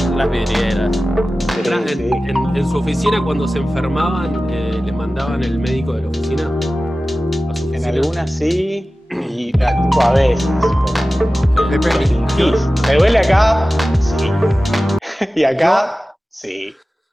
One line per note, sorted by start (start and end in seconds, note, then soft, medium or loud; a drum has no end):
0.00 0.32 F3 medium
0.00 1.94 C4 medium
0.00 1.94 F4 medium
0.09 1.26 F1 medium
0.23 low woodblock soft
0.46 closed hi-hat medium
0.55 2.17 G3 medium
0.55 clap loud
0.55 closed hi-hat soft
0.70 closed hi-hat soft
0.93 closed hi-hat medium
1.17 low woodblock medium
1.28 1.50 D#1 medium
1.40 closed hi-hat medium
1.50 clap loud
1.65 closed hi-hat soft
1.88 closed hi-hat medium
1.97 5.74 C2 medium
1.97 5.72 C3 medium
1.97 5.72 G3 medium
1.97 8.55 A#3 medium
1.97 5.72 D#4 medium
2.12 2.33 G5 medium
2.35 2.60 A#5 medium
2.35 closed hi-hat soft
2.44 4.10 F3 medium
2.44 closed hi-hat soft
2.59 closed hi-hat soft
2.83 closed hi-hat soft
3.06 3.31 C6 medium
3.30 closed hi-hat soft
3.54 closed hi-hat soft
3.78 closed hi-hat medium
4.00 4.48 D#6 medium
4.25 closed hi-hat soft
4.34 closed hi-hat soft
4.49 closed hi-hat soft
4.73 closed hi-hat soft
5.20 closed hi-hat medium
5.27 5.95 A#3 medium
5.43 closed hi-hat soft
5.66 closed hi-hat medium
5.76 8.60 D#2 medium
5.76 8.57 D#3 medium
5.76 8.57 F4 medium
5.76 8.57 G4 medium
6.14 closed hi-hat soft
6.24 closed hi-hat soft
6.38 closed hi-hat soft
6.62 closed hi-hat medium
7.08 closed hi-hat medium
7.32 closed hi-hat soft
7.56 closed hi-hat medium
8.03 closed hi-hat soft
8.13 closed hi-hat soft
8.27 closed hi-hat soft
8.51 closed hi-hat soft
9.52 11.42 C2 loud
9.52 13.28 C3 medium
9.52 13.28 G3 medium
9.52 14.99 A#3 medium
9.52 13.28 D#4 medium
9.52 kick loud
9.68 9.89 G5 medium
9.78 11.43 F3 medium
9.92 10.16 A#5 medium
9.92 closed hi-hat medium
10.01 clap loud
10.01 closed hi-hat soft
10.16 kick loud
10.16 closed hi-hat soft
10.40 closed hi-hat medium
10.63 10.87 C6 medium
10.63 low woodblock medium
10.72 kick medium
10.87 closed hi-hat medium
10.96 clap loud
11.11 closed hi-hat soft
11.20 low woodblock medium
11.35 closed hi-hat medium
11.43 13.31 C2 loud
11.43 kick loud
11.57 12.05 D#6 medium
11.57 low woodblock soft
11.82 closed hi-hat medium
11.92 clap loud
11.92 closed hi-hat soft
12.05 kick loud
12.05 closed hi-hat soft
12.29 closed hi-hat medium
12.53 low woodblock medium
12.77 closed hi-hat medium
12.85 clap loud
12.99 kick loud
12.99 closed hi-hat soft
13.09 clap medium
13.23 closed hi-hat medium
13.32 14.26 D#2 loud
13.32 14.99 D#3 medium
13.32 14.99 F4 medium
13.32 14.99 G4 medium
13.32 kick loud
13.71 closed hi-hat medium
13.80 clap loud
13.80 closed hi-hat soft
13.94 kick loud
13.94 closed hi-hat soft
14.19 closed hi-hat medium
14.28 14.99 G2 medium
14.42 low woodblock medium
14.51 kick medium
14.65 closed hi-hat medium
14.75 clap loud
14.89 closed hi-hat soft